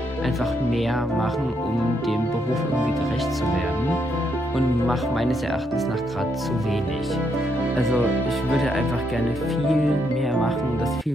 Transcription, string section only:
Already playing: C4 E4
1.10 C4 F4
5.72 C4 E4
10.33 C4 F4

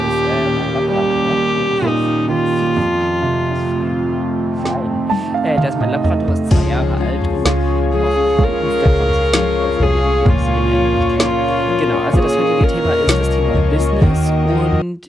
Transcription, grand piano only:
Already playing: D#2 A#2
0.89 G3
1.82 A#2
2.29 D#3
2.76 F2
3.23 C3
4.64 C4
5.10 A5
5.34 F5
5.57 C3 F5
5.81 D#5
6.04 A3 D#5
6.52 F3
7.45 G#3 C#4 F4
8.38 G#3 C#4 F4
10.25 A#2
11.19 A#3 C#4 F4
12.13 A#3 C#4 F4
14.02 D#3

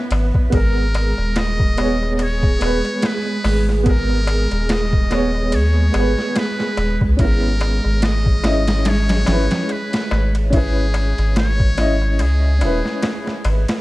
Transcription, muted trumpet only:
Already playing: B4
0.55 A#4
1.38 D#5
2.16 D#5
2.23 C#5
3.06 B4
3.89 A#4
4.73 D#5
5.55 C#5
6.38 B4
7.22 A#4
8.04 D#5
8.89 C#5
9.72 B4
10.55 G#4
11.38 C#5
12.22 G#4

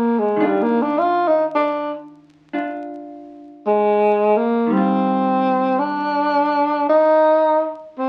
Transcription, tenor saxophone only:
Already playing: A#3
0.19 G#3
0.45 G3
0.62 A#3
0.82 D4
0.99 F4
1.28 D#4
1.55 D4
3.66 G#3
4.37 A#3
4.73 C4
5.79 D4
6.89 D#4
7.97 C4

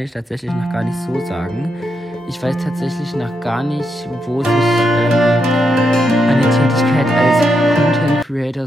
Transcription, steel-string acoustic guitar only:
0.47 F3
0.82 F4
1.14 A4
1.49 C5
1.82 A4
2.14 C5
2.45 F3
2.80 F4
3.13 A4
3.46 C5
3.79 A4
4.13 C5
4.45 A#2 D4
4.79 D4
5.11 F3 D4
5.77 A#2 D4
5.93 F4
6.11 D4
6.43 A#2 A#4
6.77 F4
7.08 F3
7.76 A#2 F4
8.10 D4

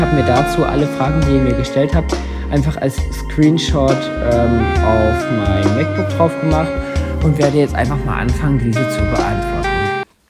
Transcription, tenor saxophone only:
Already playing: F4
0.81 C#4
3.90 D#4
4.34 F4
4.60 G4
4.77 F4
5.22 D#4
6.10 C#4
8.76 D#4
9.20 F4
9.64 G4

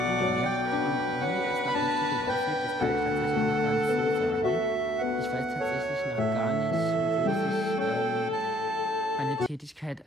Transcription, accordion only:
Already playing: F#5
0.45 G5
1.21 F#5
1.66 B5
1.74 A5
2.29 G5
2.80 F#5
4.33 F#5
4.43 E5
4.98 F#5
5.60 C#5
6.18 E5
6.72 E5
7.27 G5
7.80 G5
8.32 A5
9.41 F#5

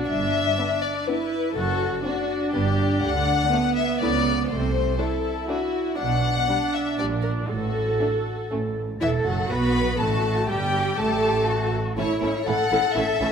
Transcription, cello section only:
0.09 G2
1.55 F#2
2.53 G2
3.03 D3
4.01 C#3
4.50 C3
5.99 B2
6.98 A#2
7.49 A2
8.51 A2
9.01 A4
9.51 F#4
10.00 F#4
10.50 G4
11.49 F#4
11.98 E4
12.47 A4

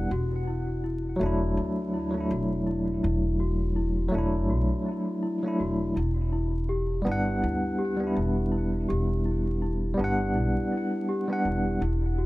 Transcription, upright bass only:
0.11 E1
1.21 E1
1.57 D2
2.31 E1
3.04 E1
4.14 E1
4.51 B1
5.60 E1
5.97 E1
7.06 G1
7.43 D2
8.16 E1
8.90 E1
9.99 G1
10.35 B1
11.45 E1
11.82 E1

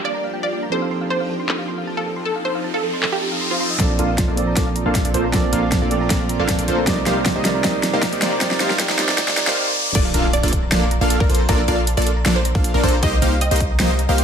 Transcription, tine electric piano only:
Already playing: G3 D4 F4 A4 A#4
0.70 F3 C4 D#4 G4
0.74 A4
3.78 A#2 F3 C4 A4 D5
4.36 A#2 F3 C4 A4 D5
5.32 A#2 F3 C4 A4 D5
5.90 A#2 F3 C4 A4 D5
6.85 C3 G3 D#4 A#4 D5
7.44 C3 G3 D#4 A#4 D5
8.39 C3 G3 D#4 A#4
8.43 D5
8.98 C3 G3 D#4 A#4 D5

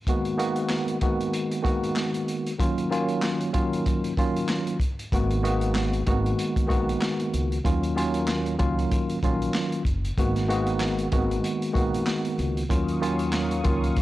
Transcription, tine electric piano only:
0.08 D#3 G#3 A#3 B3 F#4
0.37 D#3 G#3 A#3 B3 F#4
1.01 D#3 G#3 A#3 B3 F#4
1.62 D#3 G#3 A#3 B3 F#4
2.59 D#3 F#3 A#3 C#4 F4
2.90 D#3 F#3 A#3 C#4 F4
3.53 D#3 F#3 A#3 C#4 F4
4.17 D#3 F#3 A#3 C#4 F4
5.13 D#3 G#3 A#3 B3 F#4
5.43 D#3 G#3 A#3 B3 F#4
6.07 D#3 G#3 A#3 B3 F#4
6.67 D#3 G#3 A#3 B3 F#4
7.64 D#3 F#3 A#3 C#4 F4
7.96 D#3 F#3 A#3 C#4 F4
8.58 D#3 F#3 A#3 C#4 F4
9.23 D#3 F#3 A#3 C#4 F4
10.18 D#3 G#3 A#3 B3 F#4
10.48 D#3 G#3 A#3 B3 F#4
11.12 D#3 G#3 A#3 B3 F#4
11.73 D#3 G#3 A#3 B3 F#4
12.69 D#3 F#3 A#3 C#4 F4
13.01 D#3 F#3 A#3 C#4 F4
13.63 D#3 F#3 A#3 C#4 F4

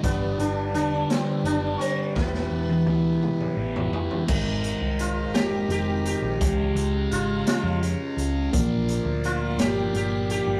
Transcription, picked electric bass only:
0.04 G1
0.38 G1
0.74 E1
1.44 F#1
2.16 E1
2.51 E1
2.86 D2
3.57 A1
4.28 G#1
4.81 C2
5.34 F1
5.69 F1
6.22 A#1
6.41 C#2
6.75 C#2
7.11 G#1
7.64 F2
8.17 C#2
8.53 A#1
9.05 D2
9.58 G1
9.93 G1
10.47 G1

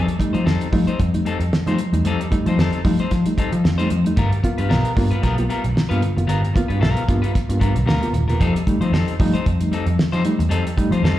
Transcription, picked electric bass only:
0.20 muted picked electric bass stroke
0.34 F3
0.46 F2
0.73 F3
1.00 F2
1.40 F2
1.67 F3
1.93 E2
2.05 F2
2.32 muted picked electric bass stroke
2.46 F3
2.58 F2
2.85 F3
3.11 F3
3.38 muted picked electric bass stroke
3.53 F3
3.65 F2
3.91 F2
4.17 G1
4.44 muted picked electric bass stroke
4.59 G2
4.70 B1
4.97 G2
5.24 B1
5.65 B1
5.91 G2
6.17 F#1
6.28 G1
6.55 muted picked electric bass stroke
6.70 G2
6.81 B1
7.09 G2
7.49 G2
7.61 G2
7.76 B1
7.86 D2
8.13 D#1
8.28 E1
8.41 F2
8.67 muted picked electric bass stroke
8.81 F3
8.92 F2
9.20 F3
9.47 F2
9.86 F2
10.13 F3
10.39 E2
10.50 F2
10.78 muted picked electric bass stroke
10.91 F3
11.03 F2

